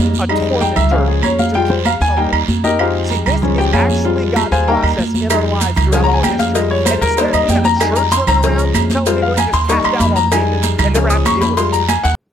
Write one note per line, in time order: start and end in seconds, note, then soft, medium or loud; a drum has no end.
0.00 0.71 F2 medium
0.00 0.11 G3 soft
0.00 0.12 A#3 soft
0.00 0.12 D#4 medium
0.14 high conga medium
0.14 short guiro medium
0.29 0.74 G3 medium
0.29 0.74 G#3 soft
0.29 0.74 D#4 medium
0.29 high conga soft
0.29 low agogo medium
0.29 long guiro medium
0.29 claves medium
0.45 high conga soft
0.61 0.76 G5 medium
0.61 high conga medium
0.61 low agogo medium
0.61 short guiro medium
0.76 1.20 C#2 medium
0.76 0.91 E5 medium
0.76 high conga soft
0.76 low conga medium
0.76 low agogo loud
0.76 short guiro medium
0.76 claves medium
0.91 1.51 F3 soft
0.91 1.51 G#3 soft
0.91 1.51 C#4 medium
0.91 1.07 F5 medium
0.91 high conga soft
0.91 long guiro medium
1.08 1.23 G#4 medium
1.08 high conga soft
1.23 1.96 F2 medium
1.23 1.39 C#5 medium
1.23 high conga medium
1.23 low agogo loud
1.23 short guiro medium
1.23 claves medium
1.39 1.54 F5 medium
1.39 high conga medium
1.39 short guiro medium
1.54 1.75 G3 medium
1.54 1.75 G#3 soft
1.54 1.76 F4 medium
1.54 1.70 G5 loud
1.54 low agogo medium
1.54 long guiro medium
1.70 1.85 C5 medium
1.70 high conga soft
1.85 2.01 F5 medium
1.85 high conga loud
1.85 low agogo loud
1.85 short guiro medium
1.85 claves medium
2.01 2.30 D#2 loud
2.01 2.17 G#5 loud
2.01 high conga soft
2.01 short guiro medium
2.17 2.38 G3 medium
2.17 2.38 A#3 medium
2.17 2.38 D#4 medium
2.17 2.27 G5 medium
2.17 high conga soft
2.17 low agogo medium
2.17 long guiro medium
2.32 2.47 D#2 medium
2.32 high conga soft
2.32 low agogo loud
2.32 claves medium
2.48 3.21 F2 loud
2.48 high conga medium
2.48 short guiro medium
2.64 2.79 D#4 medium
2.64 2.78 G4 medium
2.64 2.79 A#4 medium
2.64 2.79 D#5 medium
2.64 high conga medium
2.64 short guiro medium
2.79 3.39 G#3 soft
2.79 3.40 D#4 medium
2.79 3.09 F4 medium
2.79 3.39 G4 medium
2.79 3.09 G#4 medium
2.79 3.09 C5 medium
2.79 3.09 F5 medium
2.79 high conga soft
2.79 low agogo loud
2.79 long guiro medium
2.79 claves medium
2.96 high conga soft
3.10 high conga medium
3.10 low agogo medium
3.10 short guiro medium
3.26 3.70 C#2 medium
3.26 high conga soft
3.26 low conga medium
3.26 low agogo loud
3.26 short guiro medium
3.26 claves medium
3.42 4.02 F3 medium
3.42 4.02 G#3 soft
3.42 4.02 C#4 medium
3.42 high conga soft
3.42 low conga medium
3.42 long guiro medium
3.58 3.73 G4 medium
3.58 3.73 G5 medium
3.58 high conga soft
3.73 4.46 F2 loud
3.73 4.03 G#4 medium
3.73 4.03 C#5 medium
3.73 4.03 F5 medium
3.73 4.02 G#5 medium
3.73 high conga medium
3.73 low agogo loud
3.73 short guiro medium
3.73 claves medium
3.90 high conga medium
3.90 short guiro medium
4.04 4.64 G3 medium
4.04 4.64 G#3 soft
4.04 4.65 F4 medium
4.04 high conga soft
4.04 low agogo medium
4.04 long guiro medium
4.20 high conga soft
4.36 high conga loud
4.36 low agogo loud
4.36 short guiro medium
4.36 claves medium
4.51 4.81 D#2 loud
4.51 4.67 G#4 medium
4.51 4.67 C5 medium
4.51 4.67 F5 medium
4.51 4.67 G#5 loud
4.51 high conga soft
4.51 short guiro medium
4.67 4.88 G3 medium
4.67 4.88 A#3 soft
4.67 4.89 D#4 medium
4.67 4.97 A#4 medium
4.67 4.97 D#5 medium
4.67 4.97 G5 medium
4.67 4.97 A#5 medium
4.67 high conga soft
4.67 low agogo medium
4.67 long guiro medium
4.83 4.97 D#2 medium
4.83 high conga soft
4.83 low agogo loud
4.83 claves medium
4.99 5.71 F2 loud
4.99 high conga medium
4.99 short guiro medium
5.14 high conga loud
5.14 short guiro medium
5.30 5.51 G3 soft
5.30 5.51 G#3 soft
5.30 5.52 D#4 medium
5.30 cowbell loud
5.30 low agogo loud
5.30 long guiro medium
5.30 claves medium
5.30 maracas medium
5.46 high conga soft
5.61 cowbell medium
5.61 high conga medium
5.61 low agogo medium
5.61 short guiro medium
5.61 maracas medium
5.76 6.20 C#2 loud
5.76 cowbell medium
5.76 high conga soft
5.76 low conga medium
5.76 low agogo loud
5.76 short guiro medium
5.76 claves medium
5.76 maracas soft
5.92 6.52 F3 medium
5.92 6.53 G#3 soft
5.92 6.53 C#4 medium
5.92 6.03 G#5 medium
5.92 cowbell loud
5.92 high conga soft
5.92 low conga medium
5.92 long guiro medium
5.92 maracas medium
6.04 6.13 A#5 loud
6.08 high conga soft
6.13 6.24 G#5 medium
6.23 6.97 F2 loud
6.23 6.39 G5 medium
6.23 cowbell medium
6.23 high conga loud
6.23 low timbale medium
6.23 low agogo loud
6.23 short guiro medium
6.23 claves medium
6.23 maracas medium
6.39 6.55 F5 medium
6.39 cowbell medium
6.39 high conga medium
6.39 short guiro medium
6.39 maracas soft
6.54 7.14 G3 medium
6.54 7.15 G#3 medium
6.54 7.15 F4 medium
6.54 6.70 D#5 medium
6.54 cowbell loud
6.54 low agogo medium
6.54 long guiro medium
6.54 maracas medium
6.71 6.86 C#5 medium
6.71 high conga soft
6.86 7.01 C5 medium
6.86 cowbell medium
6.86 high conga medium
6.86 low agogo medium
6.86 short guiro medium
6.86 claves medium
6.86 maracas medium
7.01 7.31 D#2 loud
7.01 7.17 A#4 loud
7.01 cowbell medium
7.01 high conga soft
7.01 short guiro medium
7.01 maracas soft
7.17 7.62 G3 medium
7.17 7.63 A#3 medium
7.17 7.63 D#4 medium
7.17 7.33 C5 medium
7.17 cowbell loud
7.17 high conga soft
7.17 low agogo medium
7.17 long guiro medium
7.17 maracas medium
7.33 7.48 D#2 medium
7.33 7.49 D#5 medium
7.33 high conga soft
7.33 low agogo loud
7.33 claves medium
7.33 maracas medium
7.48 8.22 F2 loud
7.48 7.65 G5 medium
7.48 cowbell medium
7.48 high conga medium
7.48 low timbale medium
7.48 short guiro medium
7.48 maracas medium
7.64 7.80 A#5 loud
7.64 high conga medium
7.64 short guiro medium
7.64 maracas soft
7.76 7.79 G5 medium
7.76 low agogo loud
7.76 long guiro medium
7.81 8.02 G3 medium
7.81 8.02 G#3 soft
7.81 8.02 D#4 medium
7.81 7.96 G#5 medium
7.81 cowbell loud
7.81 claves medium
7.81 maracas medium
7.96 8.12 A#5 medium
7.96 high conga soft
7.96 maracas medium
8.12 8.27 C6 loud
8.12 cowbell medium
8.12 high conga medium
8.12 low agogo medium
8.12 short guiro medium
8.12 maracas medium
8.27 8.71 C#2 loud
8.27 8.72 A#5 loud
8.27 cowbell medium
8.27 high conga soft
8.27 low conga medium
8.27 low agogo loud
8.27 short guiro medium
8.27 claves medium
8.27 maracas soft
8.43 8.88 F3 medium
8.43 8.88 G#3 medium
8.43 8.89 C#4 medium
8.43 cowbell loud
8.43 high conga soft
8.43 low conga medium
8.43 long guiro medium
8.43 maracas medium
8.59 maracas medium
8.74 9.47 F2 loud
8.74 cowbell medium
8.74 high conga loud
8.74 low agogo loud
8.74 short guiro medium
8.74 claves medium
8.74 maracas medium
8.90 cowbell medium
8.90 high conga medium
8.90 short guiro medium
8.90 maracas soft
9.05 9.27 G3 medium
9.05 9.27 G#3 medium
9.05 9.27 F4 medium
9.05 9.21 C5 medium
9.05 cowbell loud
9.05 low agogo medium
9.05 long guiro medium
9.05 maracas medium
9.22 9.37 F5 medium
9.22 high conga soft
9.37 9.53 G#5 medium
9.37 cowbell medium
9.37 high conga medium
9.37 low agogo medium
9.37 short guiro medium
9.37 claves medium
9.37 maracas medium
9.53 9.82 D#2 medium
9.53 9.69 C6 loud
9.53 cowbell medium
9.53 high conga soft
9.53 short guiro medium
9.53 maracas soft
9.69 10.13 G3 medium
9.69 10.14 A#3 medium
9.69 10.14 D#4 medium
9.69 9.84 C#6 medium
9.69 cowbell loud
9.69 high conga soft
9.69 low agogo medium
9.69 long guiro medium
9.69 maracas medium
9.84 9.99 D#2 medium
9.84 10.00 C6 medium
9.84 high conga soft
9.84 low agogo loud
9.84 claves medium
10.00 10.73 F2 loud
10.00 10.15 B5 medium
10.00 cowbell medium
10.00 high conga loud
10.00 short guiro medium
10.00 maracas medium
10.16 10.31 A#5 loud
10.16 high conga medium
10.16 short guiro medium
10.16 maracas soft
10.31 10.91 G3 soft
10.31 10.92 G#3 soft
10.31 10.92 D#4 medium
10.31 10.61 G#5 medium
10.31 cowbell loud
10.31 low agogo loud
10.31 long guiro medium
10.31 claves medium
10.31 maracas medium
10.48 high conga soft
10.63 cowbell medium
10.63 high conga medium
10.63 low agogo medium
10.63 short guiro medium
10.63 maracas medium
10.79 11.22 C#2 loud
10.79 cowbell medium
10.79 high conga soft
10.79 low conga medium
10.79 low agogo loud
10.79 short guiro medium
10.79 claves medium
10.79 maracas soft
10.94 11.54 F3 medium
10.94 11.54 G#3 soft
10.94 11.55 C#4 medium
10.94 cowbell loud
10.94 long guiro medium
10.94 maracas medium
11.10 11.25 D#6 loud
11.10 high conga soft
11.10 maracas medium
11.25 11.99 F2 medium
11.25 11.41 C#6 medium
11.25 cowbell medium
11.25 high conga medium
11.25 low agogo loud
11.25 short guiro medium
11.25 claves medium
11.25 maracas medium
11.41 11.56 B5 medium
11.41 cowbell medium
11.41 high conga medium
11.41 short guiro medium
11.41 maracas soft
11.57 11.78 G3 medium
11.57 11.78 G#3 medium
11.57 11.78 F4 medium
11.57 11.72 C6 medium
11.57 cowbell loud
11.57 high conga soft
11.57 low agogo medium
11.57 long guiro medium
11.57 maracas medium
11.72 11.88 A#5 medium
11.72 high conga soft
11.72 maracas medium
11.88 12.04 G#5 medium
11.88 cowbell medium
11.88 high conga loud
11.88 low agogo loud
11.88 short guiro medium
11.88 claves medium
11.88 maracas medium
12.04 12.15 D#2 loud
12.04 12.15 F#5 loud
12.04 cowbell medium
12.04 high conga soft
12.04 short guiro medium
12.04 maracas soft